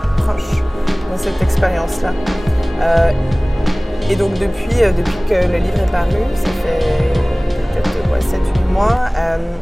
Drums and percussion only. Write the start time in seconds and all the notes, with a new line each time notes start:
0.18 kick, closed hi-hat
0.52 kick, closed hi-hat
0.88 snare, clap, closed hi-hat
1.23 open hi-hat
1.42 kick
1.57 kick, closed hi-hat
1.92 closed hi-hat
2.27 snare, clap, closed hi-hat
2.47 kick
2.63 closed hi-hat
2.97 kick, closed hi-hat
3.31 kick, closed hi-hat
3.67 snare, clap, closed hi-hat
4.02 open hi-hat
4.36 closed hi-hat
4.71 kick, closed hi-hat
5.06 snare, clap, closed hi-hat
5.42 closed hi-hat
5.76 kick, closed hi-hat
6.10 kick, closed hi-hat
6.46 snare, clap, closed hi-hat
6.81 open hi-hat
7.00 kick
7.15 kick, closed hi-hat
7.50 closed hi-hat
7.85 snare, clap, closed hi-hat
8.05 kick
8.21 closed hi-hat
8.55 kick, closed hi-hat
8.89 kick, closed hi-hat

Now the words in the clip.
proche dans cette expérience-là. Euh, et donc depuis, euh, depuis que le livre est paru, ça fait peut-être 7-8 mois,